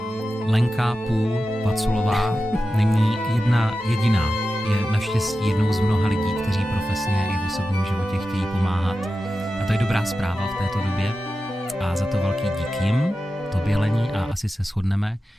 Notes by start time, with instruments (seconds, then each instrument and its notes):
Already playing: violin A3
0.00 cello A2, viola A4, violin C6
0.19 violin C4
0.41 violin A3 A5
0.61 violin C4
0.83 violin A3
1.04 violin C4
1.24 cello A2, violin A3 E5
1.47 violin C4
1.68 violin A3 F#5
1.90 violin C4
2.12 violin A3
2.33 violin C4
2.52 cello G#2, violin D4 G#5, viola B4
2.74 violin E4
2.96 violin D4 B5
3.16 violin E4
3.38 violin D4 B5
3.58 violin E4
3.80 cello A2, violin A4 C6, viola C5
3.98 violin G4
4.20 violin A4
4.42 violin G4
4.62 violin A4 D6
4.84 violin G4
5.04 cello D2, violin A3 C6, viola A4
5.28 violin C4
5.48 violin D4 B5
5.69 violin F#4
5.93 violin D4
6.16 violin C4
6.36 violin A3 A5, viola B4
6.59 violin C4
6.80 violin D4, viola C5
7.06 violin F#4
7.28 violin D4, viola D5
7.53 violin C4
7.73 cello G2, violin G3 D6, viola B4
7.99 violin B3
8.20 violin D4
8.42 violin G4
8.64 violin D4
8.84 violin B3
9.04 violin G3, viola E5
9.25 violin B3
9.47 violin D4
9.69 violin G4
9.93 violin D4
10.11 violin B3
10.34 cello B2, violin G3 B5, viola D5
10.56 violin B3
10.80 violin D4 G5
11.02 violin G4
11.26 violin D4
11.49 violin B3
11.71 cello C3, violin G3 D5, viola C5
11.95 violin C4
12.21 violin E4
12.43 violin C4
12.66 violin G3 E5
12.92 violin C4
13.14 cello D3, violin G3 D5, viola B4
13.39 violin B3
13.64 violin D4
13.88 violin G4
14.13 violin D4